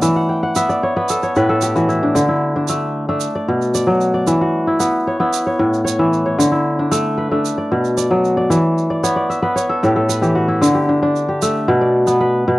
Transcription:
0.00 1.13 E3 medium
0.00 0.82 A3 medium
0.00 0.50 D4 medium
0.00 0.69 D5 medium
0.00 shaker medium
0.16 0.43 F#5 medium
0.29 1.22 G5 medium
0.43 1.39 F#5 medium
0.55 0.96 B3 medium
0.55 1.59 E5 medium
0.55 shaker medium
0.69 1.29 D5 medium
0.69 shaker soft
0.83 1.23 C#5 medium
0.96 2.83 B3 medium
0.96 1.36 B4 medium
1.09 1.49 A4 medium
1.09 shaker medium
1.23 2.09 C#5 medium
1.23 shaker soft
1.35 2.19 A2 medium
1.35 2.60 B4 medium
1.35 shaker soft
1.49 2.81 A4 medium
1.61 3.04 G4 medium
1.61 shaker medium
1.75 2.19 E3 medium
1.75 3.22 F#4 medium
1.75 shaker soft
1.89 2.28 E4 medium
1.89 shaker soft
2.03 2.55 D4 medium
2.15 3.25 D3 medium
2.15 shaker medium
2.29 3.85 E4 medium
2.56 3.08 D4 medium
2.68 3.08 A3 medium
2.68 shaker medium
3.09 5.08 A3 medium
3.09 4.77 D4 medium
3.20 shaker medium
3.35 3.74 D5 medium
3.48 4.31 B2 medium
3.62 shaker soft
3.74 4.14 D5 medium
3.74 shaker medium
3.87 4.31 F#3 medium
4.01 shaker soft
4.14 5.13 D5 medium
4.27 5.37 E3 medium
4.27 shaker medium
4.41 5.87 F#4 medium
4.67 5.20 E4 medium
4.80 5.19 B3 medium
4.80 shaker medium
5.07 5.46 C#5 medium
5.20 7.06 B3 medium
5.20 6.51 E4 medium
5.33 shaker medium
5.47 5.84 C#5 medium
5.59 6.43 A2 medium
5.73 shaker soft
5.85 6.25 C#5 medium
5.85 shaker medium
5.99 6.43 E3 medium
6.13 shaker soft
6.26 6.85 C#5 medium
6.39 7.49 D3 medium
6.39 shaker medium
6.52 8.08 E4 medium
6.79 7.31 D4 medium
6.91 7.31 A3 medium
6.91 shaker medium
7.18 8.40 B4 medium
7.31 9.31 A3 medium
7.31 9.00 D4 medium
7.45 shaker medium
7.58 7.97 D5 medium
7.72 8.55 B2 medium
7.84 shaker soft
7.97 8.37 D5 medium
7.97 shaker medium
8.11 8.55 F#3 medium
8.24 shaker soft
8.37 8.90 D5 medium
8.50 9.61 E3 medium
8.50 shaker medium
8.78 shaker soft
8.90 9.16 D5 medium
9.03 9.42 B3 medium
9.03 9.55 C#5 medium
9.03 shaker medium
9.16 9.62 D5 medium
9.30 10.33 E5 medium
9.30 shaker soft
9.42 11.29 B3 medium
9.42 10.09 B4 medium
9.56 10.68 C#5 medium
9.56 shaker medium
9.69 9.96 A4 medium
9.83 10.67 A2 medium
9.83 10.22 G4 medium
9.83 shaker soft
9.96 11.28 A4 medium
10.09 11.32 B4 medium
10.09 shaker medium
10.22 10.67 E3 medium
10.22 10.74 G4 medium
10.22 shaker soft
10.35 10.81 F#4 medium
10.48 12.05 E4 medium
10.62 11.72 D3 medium
10.62 shaker medium
10.75 11.28 G4 medium
10.89 11.02 D4 medium
11.03 12.59 D4 medium
11.16 shaker soft
11.29 12.59 G4 medium
11.42 12.59 A3 medium
11.42 shaker medium
11.68 12.47 B2 medium
11.81 12.59 D5 medium
12.07 12.59 B3 medium
12.07 shaker soft
12.20 12.59 B4 medium
12.48 12.59 B2 medium

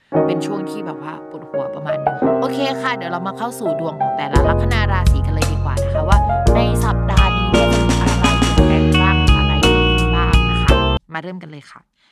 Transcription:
0.12 1.16 D#3 soft
0.12 2.20 C#4 soft
0.12 2.21 F#4 soft
0.12 2.22 A#4 soft
0.16 1.53 D#5 medium
1.54 1.88 C#5 soft
1.89 2.06 D#5 soft
2.07 2.40 F#5 soft
2.22 3.26 C3 soft
2.22 4.31 C4 soft
2.22 4.31 G4 soft
2.22 4.32 A#4 soft
2.27 3.64 E5 medium
3.66 3.98 E5 soft
4.00 4.33 G5 soft
4.33 6.43 F1 medium
4.33 6.42 B3 soft
4.33 6.42 F4 soft
4.33 6.43 G#4 medium
4.33 kick medium
4.33 closed hi-hat medium
4.37 4.43 C#5 soft
4.44 5.44 D#5 medium
4.71 closed hi-hat soft
5.06 kick medium
5.06 closed hi-hat soft
5.42 cross-stick medium
5.42 closed hi-hat medium
5.77 5.94 C#5 soft
5.77 closed hi-hat soft
5.95 6.11 D#5 soft
6.12 6.29 G#5 soft
6.12 kick medium
6.12 closed hi-hat soft
6.29 6.63 F5 soft
6.46 7.48 A#1 medium
6.46 7.48 A#2 medium
6.46 7.51 A#3 medium
6.46 7.51 F4 soft
6.46 7.52 G#4 soft
6.46 6.54 D5 soft
6.46 kick medium
6.46 closed hi-hat medium
6.55 7.57 D#5 medium
6.82 closed hi-hat soft
7.17 7.54 G#4 medium
7.17 kick medium
7.17 closed hi-hat soft
7.52 8.54 A#1 medium
7.52 8.54 A#2 medium
7.52 8.55 A#3 medium
7.52 8.58 F4 soft
7.52 8.59 G#4 soft
7.52 8.24 A#4 medium
7.52 8.59 D5 medium
7.52 snare soft
7.71 snare soft
7.89 snare medium
8.06 snare soft
8.24 8.90 G#4 medium
8.24 snare medium
8.42 snare medium
8.56 9.24 D#2 medium
8.56 9.59 D#3 soft
8.56 9.46 A#3 medium
8.56 9.46 D#4 medium
8.56 9.47 F#4 medium
8.56 9.47 C#5 medium
8.56 kick medium
8.56 crash medium
8.92 9.28 F#4 medium
8.92 closed hi-hat soft
9.27 9.61 C#2 medium
9.27 9.63 G#4 medium
9.27 kick medium
9.27 closed hi-hat soft
9.61 10.30 A#1 medium
9.61 10.51 A#3 soft
9.61 10.52 D#4 soft
9.61 10.52 F#4 soft
9.61 10.34 F#4 medium
9.61 10.53 A#4 medium
9.61 cross-stick medium
9.61 closed hi-hat medium
9.98 closed hi-hat soft
10.33 10.66 A#1 medium
10.33 10.69 G#4 medium
10.33 kick medium
10.33 closed hi-hat soft
10.68 10.97 C2 medium
10.68 10.97 C3 soft
10.68 10.97 A#3 medium
10.68 10.97 E4 medium
10.68 10.97 G4 medium
10.68 10.97 A4 medium
10.68 10.97 C5 medium
10.68 kick medium
10.68 closed hi-hat medium

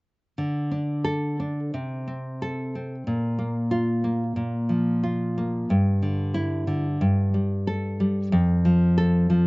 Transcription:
0.38 1.70 D3 soft
0.71 1.38 D4 soft
1.04 1.59 A4 medium
1.40 1.74 D4 soft
1.74 3.03 C3 soft
2.08 2.74 C4 soft
2.42 2.94 A4 medium
2.75 3.07 C4 soft
3.07 4.32 A#2 soft
3.39 4.03 A#3 soft
3.71 4.23 F4 medium
4.04 5.03 A#3 soft
4.36 5.64 A#2 soft
4.69 5.68 F3 soft
5.03 5.68 F4 soft
5.38 5.69 A#3 soft
5.70 6.97 G2 medium
6.02 6.66 D3 soft
6.34 6.87 E4 medium
6.67 7.00 D3 soft
7.01 8.29 G2 soft
7.34 7.99 G3 soft
7.67 8.20 A4 medium
8.00 8.33 G3 soft
8.32 9.47 F2 medium
8.65 9.29 F3 soft
8.98 9.47 A4 medium
9.30 9.47 F3 soft

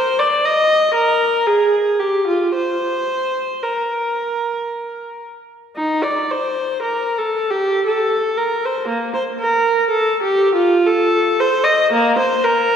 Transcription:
0.00 0.18 C5 loud
0.19 0.44 D5 medium
0.45 0.95 D#5 medium
0.95 1.45 A#4 loud
1.48 2.00 G#4 medium
2.00 2.27 G4 medium
2.28 2.54 F4 medium
2.55 3.60 C5 medium
3.63 5.22 A#4 medium
5.76 6.04 D#4 medium
6.02 6.30 D5 medium
6.31 6.83 C5 medium
6.83 7.17 A#4 medium
7.18 7.52 A4 medium
7.51 7.85 G4 medium
7.87 8.37 A4 medium
8.38 8.63 A#4 medium
8.66 8.89 C5 medium
8.89 9.13 A#3 medium
9.14 9.22 C5 medium
9.40 9.88 A#4 medium
9.91 10.22 A4 medium
10.23 10.55 G4 medium
10.55 10.87 F4 medium
10.87 11.38 A4 loud
11.40 11.65 C5 loud
11.64 11.91 D#5 medium
11.93 12.18 A#3 loud
12.19 12.44 C5 medium
12.44 12.76 A#4 medium

